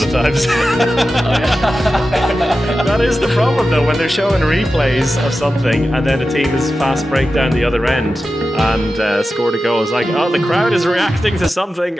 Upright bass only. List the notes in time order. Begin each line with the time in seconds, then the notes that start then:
0.02 B1
0.38 B1
0.74 B1
1.09 A#1
1.45 B1
1.80 B1
2.16 B1
2.52 B1
2.87 A#1
3.23 A#1
3.58 A#1
3.94 G#1
4.30 A#1
4.66 A#1
5.02 A#1
5.37 A#1
5.73 D#2
6.09 D#2
6.45 D#2
6.80 C#2
7.16 D#2
7.52 D#2
7.87 D#2
8.23 D#2
11.44 F#1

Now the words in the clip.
couple of times. that is the problem, though, when they're showing replays of something and then a team is fast break down the other end and uh, scored a goal. It's like, oh, the crowd is reacting to something.